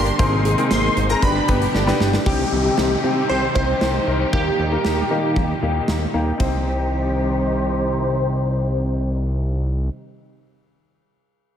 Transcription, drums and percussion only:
0.06 closed hi-hat medium
0.19 kick loud
0.19 closed hi-hat medium
0.45 closed hi-hat medium
0.58 closed hi-hat medium
0.71 snare loud
0.71 closed hi-hat medium
0.97 closed hi-hat medium
1.09 closed hi-hat medium
1.22 kick medium
1.22 closed hi-hat medium
1.48 kick loud
1.48 closed hi-hat medium
1.62 closed hi-hat medium
1.74 snare medium
1.87 snare medium
2.00 snare loud
2.13 snare loud
2.26 kick loud
2.78 snare loud
3.56 kick medium
3.81 snare loud
4.33 kick loud
4.85 snare loud
5.36 kick medium
5.88 snare loud
6.40 kick medium
6.40 ride medium

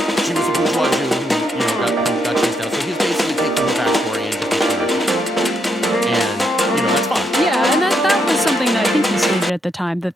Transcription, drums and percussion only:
0.08 snare medium
0.17 snare loud
0.17 open hi-hat medium
0.17 ride loud
0.28 kick medium
0.36 snare soft
0.36 ride medium
0.36 shaker medium
0.54 kick loud
0.54 ride medium
0.54 shaker medium
0.65 snare soft
0.65 snare medium
0.73 ride medium
0.73 shaker medium
0.83 snare soft
0.92 snare loud
0.92 ride loud
0.92 shaker medium
1.03 snare soft
1.11 snare loud
1.11 ride medium
1.11 shaker medium
1.21 snare soft
1.21 ride soft
1.30 snare medium
1.30 ride medium
1.30 shaker medium
1.40 snare soft
1.40 ride soft
1.49 ride medium
1.49 shaker medium
1.60 snare medium
1.68 snare loud
1.68 ride medium
1.68 shaker medium
1.87 ride medium
1.87 shaker medium
2.06 kick loud
2.06 ride medium
2.06 shaker medium
2.16 snare soft
2.25 ride medium
2.25 shaker medium
2.36 snare soft
2.43 snare loud
2.43 ride medium
2.43 shaker medium
2.54 ride soft
2.62 ride medium
2.62 shaker medium
2.73 snare soft
2.73 snare medium
2.80 ride medium
2.80 shaker medium
2.91 snare medium
3.00 snare loud
3.00 ride medium
3.00 shaker medium
3.10 snare medium
3.19 snare loud
3.19 open hi-hat medium
3.19 ride medium
3.29 kick loud
3.38 snare soft
3.38 ride medium
3.38 shaker medium
3.57 kick loud
3.57 ride loud
3.57 shaker medium
3.67 snare soft
3.67 snare medium
3.76 ride medium
3.76 shaker medium
3.86 snare soft
3.94 snare loud
3.94 ride medium
3.94 shaker medium
4.04 snare soft
4.13 ride medium
4.13 shaker medium
4.23 snare soft
4.32 ride medium
4.32 shaker medium
4.42 kick loud
4.42 snare soft
4.51 snare loud
4.51 ride medium
4.51 shaker medium
4.61 snare loud
4.61 ride medium
4.70 snare loud
4.70 ride medium
4.70 shaker medium
4.89 snare soft
4.89 ride medium
4.89 shaker medium
4.99 snare soft
5.08 snare medium
5.08 ride medium
5.08 shaker medium
5.18 snare soft
5.26 ride medium
5.26 shaker medium
5.36 snare soft
5.45 snare loud
5.45 ride medium
5.45 shaker medium
5.56 ride soft
5.64 snare soft
5.64 ride medium
5.64 shaker medium
5.74 snare soft
5.83 snare soft
5.83 ride medium
5.83 shaker medium
5.93 snare medium
6.02 ride medium
6.02 shaker medium
6.13 snare medium
6.21 snare loud
6.21 open hi-hat medium
6.21 ride medium
6.40 snare medium
6.40 ride medium
6.40 shaker medium
6.59 snare medium
6.59 ride medium
6.59 shaker medium
6.69 snare soft
6.77 ride medium
6.77 shaker medium
6.88 snare medium
6.96 snare loud
6.96 ride medium
6.96 shaker medium
7.15 snare medium
7.15 ride medium
7.15 shaker medium
7.25 snare soft
7.25 ride soft
7.33 snare medium
7.33 ride medium
7.33 shaker medium
7.44 snare soft
7.44 ride soft
7.53 ride medium
7.53 shaker medium
7.63 snare medium
7.72 snare loud
7.72 ride medium
7.72 shaker medium
7.90 snare medium
7.90 ride medium
7.90 shaker medium
8.09 snare medium
8.09 ride medium
8.09 shaker medium
8.20 snare medium
8.27 snare medium
8.27 ride medium
8.27 shaker medium
8.47 snare loud
8.47 snare medium
8.47 ride medium
8.47 shaker medium
8.57 ride soft
8.66 snare medium
8.66 ride medium
8.66 shaker medium
8.76 snare soft
8.85 snare medium
8.85 ride medium
8.85 shaker medium
8.95 snare medium
9.04 snare medium
9.04 ride medium
9.04 shaker medium
9.22 snare loud
9.22 open hi-hat medium
9.22 ride medium
9.33 ride medium
9.41 snare medium
9.41 shaker medium

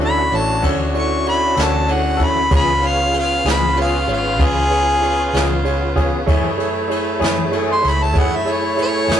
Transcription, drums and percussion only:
0.01 ride medium
0.32 ride medium
0.63 kick medium
0.63 ride medium
0.95 ride medium
1.26 ride medium
1.57 snare loud
1.57 ride medium
1.88 ride medium
2.20 kick medium
2.20 ride medium
2.51 kick loud
2.51 ride medium
2.82 ride medium
3.14 ride medium
3.45 snare loud
3.45 ride medium
3.77 ride medium
4.09 ride medium
4.39 kick medium
4.39 ride medium
4.71 ride medium
5.03 ride medium
5.34 snare loud
5.34 ride medium
5.65 ride medium
5.96 kick medium
5.96 ride medium
6.28 kick loud
6.28 ride medium
6.60 ride medium
6.91 ride medium
7.22 snare loud
7.22 ride medium
7.53 ride medium
7.84 snare soft
7.84 ride medium
8.15 kick medium
8.15 ride medium
8.47 ride medium
8.78 ride medium
9.09 snare loud
9.09 ride medium

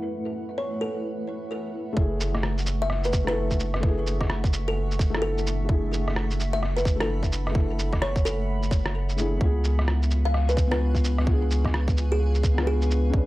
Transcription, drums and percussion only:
1.97 kick loud
2.21 shaker medium
2.35 cross-stick medium
2.43 cross-stick loud
2.58 shaker soft
2.66 shaker medium
2.90 cross-stick medium
3.04 shaker soft
3.13 kick loud
3.13 shaker medium
3.27 cross-stick loud
3.51 kick medium
3.51 shaker soft
3.60 shaker medium
3.74 cross-stick medium
3.83 kick loud
4.07 shaker medium
4.21 kick medium
4.21 cross-stick medium
4.30 cross-stick loud
4.44 kick loud
4.44 shaker soft
4.53 shaker medium
4.91 shaker soft
4.99 kick loud
4.99 shaker medium
5.15 cross-stick loud
5.38 shaker soft
5.47 shaker medium
5.69 kick loud
5.93 shaker medium
6.08 cross-stick medium
6.16 cross-stick loud
6.31 shaker soft
6.40 shaker medium
6.63 cross-stick medium
6.77 shaker soft
6.85 kick loud
6.85 shaker medium
7.00 cross-stick loud
7.23 kick medium
7.23 shaker soft
7.32 shaker medium
7.47 cross-stick medium
7.55 kick loud
7.79 shaker medium
7.93 kick medium
7.93 cross-stick medium
8.02 cross-stick loud
8.16 kick loud
8.16 shaker soft
8.26 shaker medium
8.63 shaker soft
8.71 kick loud
8.71 shaker medium
8.86 cross-stick loud
9.09 shaker soft
9.18 shaker medium
9.41 kick loud
9.64 shaker medium
9.79 cross-stick medium
9.88 cross-stick loud
10.03 shaker soft
10.11 shaker medium
10.34 cross-stick medium
10.49 shaker soft
10.57 kick loud
10.57 shaker medium
10.72 cross-stick loud
10.95 kick medium
10.95 shaker soft
11.04 shaker medium
11.18 cross-stick medium
11.27 kick loud
11.51 shaker medium
11.65 kick medium
11.65 cross-stick medium
11.74 cross-stick loud
11.88 kick loud
11.88 shaker soft
11.97 shaker medium
12.35 shaker soft
12.43 kick loud
12.43 shaker medium
12.58 cross-stick loud
12.82 shaker soft
12.91 shaker medium
13.13 kick loud

